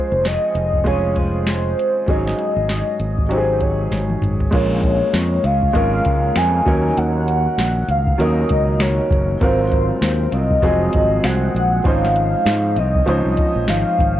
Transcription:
Already playing: F3 G#3 C#4 F4 G#4 C5
0.12 F1
0.24 F3 C4 C#4 G#4 D#5, snare, closed hi-hat
0.55 F1, closed hi-hat
0.74 kick
0.84 F3 G#3 C#4 F4 G#4 C#5, kick, closed hi-hat
1.15 C4 C#4 G#4 C5, kick, closed hi-hat
1.47 snare, closed hi-hat
1.79 closed hi-hat
2.06 G#1 G#2 F#3 C#4 D#4 G#4 D#5, kick, closed hi-hat
2.11 D#4
2.27 snare
2.39 closed hi-hat
2.56 G#1
2.69 snare, closed hi-hat
3.00 G#1, closed hi-hat
3.18 kick
3.29 G#2 F#3 C#4 D#4 G4 C5, closed hi-hat
3.33 D#4
3.38 G#4
3.61 C#5, kick, closed hi-hat
3.91 G#1, snare, closed hi-hat
4.10 high tom
4.22 G#1, closed hi-hat, mid tom
4.40 floor tom
4.51 A#1 A#2 G#3 C#4 F4 A#4 C#5, kick, closed hi-hat, crash
4.83 kick, closed hi-hat
5.14 F2, snare, closed hi-hat
5.43 C#2 G#3 C#4 F4 F5, closed hi-hat
5.63 kick
5.73 G#1 A#2 G#3 C#4 F4 A#4, kick, closed hi-hat
5.77 F4
6.05 C#2, kick, closed hi-hat
6.35 F2 A#2 G#3 C#4 F4 G#5, snare, closed hi-hat
6.65 D#2 F#3 A#3 C#4 D#4 F#4 A#4, kick, closed hi-hat
6.70 D#3
6.97 D#2 F#5, closed hi-hat
7.28 closed hi-hat
7.58 A#1, snare, closed hi-hat
7.88 C#2 F5, closed hi-hat
8.07 kick
8.18 D#2 D#3 F#3 A#3 C#4 D#4 F#4 A#4 D#5, closed hi-hat
8.49 C#2, kick, closed hi-hat
8.79 D#3 A#3 C#4 F#4 C#5, snare, closed hi-hat
9.11 F#1, kick, closed hi-hat
9.40 G#1 G#2 F#3 C4 F4 A#4 C5, kick, closed hi-hat
9.72 kick, closed hi-hat
10.02 D#2, snare, closed hi-hat
10.31 C2 F#3 C4 F4 D#5, closed hi-hat
10.51 kick
10.61 F1 G#2 F3 F#3 C4 F4 G#4, kick, closed hi-hat
10.93 G#1, kick, closed hi-hat
11.23 C2 G#2 F#3 C4 F#5, snare, closed hi-hat
11.55 A#1, closed hi-hat
11.84 G#1 G#2 F3 C4 C#4 D#4 C5 F5, kick, closed hi-hat
12.05 snare
12.16 closed hi-hat
12.46 G#2, snare, closed hi-hat
12.76 C2 F3 C4 D#4 D#5, closed hi-hat
12.95 kick
13.06 C#2 G#2 F3 C4 C#4 D#4 C5 D#5, closed hi-hat
13.25 C2
13.37 kick, closed hi-hat
13.56 A#1
13.67 G#1 G#2 F3 C4 D#4 F5, snare, closed hi-hat
13.99 G#1, kick, closed hi-hat

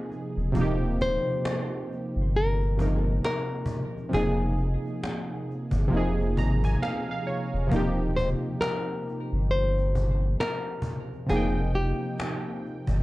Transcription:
Already playing: C3 F3 A#3 D#4 G#4
0.12 cajon slap
0.37 E1, cajon slap
0.52 D#1 C3 F3, cajon bass
0.56 A#3 D#4
0.61 G4
1.01 C5, cajon bass
1.28 cajon slap
1.45 cajon slap
1.93 cajon slap
2.16 G1
2.36 A#4, cajon slap
2.62 cajon slap
2.77 C3 F3 A#3 D#4, cajon bass
2.82 A#4
3.25 A#4, cajon slap
3.66 cajon bass
3.97 cajon slap
4.09 C3 F3
4.13 F1 A#3 D#4 G#4, cajon bass
4.18 G#4
4.58 cajon slap
4.86 cajon slap
5.03 cajon slap
5.51 cajon slap
5.71 G1, cajon bass
5.88 C3 F3
5.92 F1 A#3 D#4, cajon slap
5.97 G#4
6.20 cajon slap
6.37 G#1 A#5, cajon bass
6.64 G#5, cajon bass
6.82 F5, cajon slap
7.11 F5
7.27 C#5, cajon slap
7.54 E1, cajon slap
7.67 C3 F3
7.71 D#1 A#3 D#4, cajon bass
7.76 G4
8.16 C5, cajon bass
8.44 cajon slap
8.61 A#4, cajon slap
9.09 cajon slap
9.32 G1
9.51 C5, cajon slap
9.78 cajon slap
9.95 cajon bass
10.40 A#4, cajon slap
10.82 cajon bass
11.14 cajon slap
11.27 F1 C3 F3 G#4, cajon bass
11.31 A#3 D#4
11.36 G5
11.74 G4, cajon slap
12.02 cajon slap
12.20 cajon slap
12.67 cajon slap
12.87 G1, cajon bass

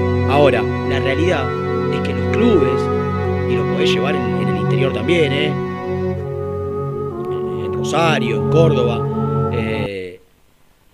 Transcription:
Already playing: F#2 C#3 F#3 B3 F#4 B4
0.35 F#4
1.30 A4
2.28 G#4
3.24 F#4
3.71 F#4
6.16 F#2 C#3 A3 A4
6.20 G#4
7.11 F4
7.24 F#4
7.47 A3
8.06 C#4 G#4
9.05 A4

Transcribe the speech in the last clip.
Ahora, la realidad es que los clubes, y lo podés llevar en, el interior también, ¿eh? en Rosario, en Córdoba, eh,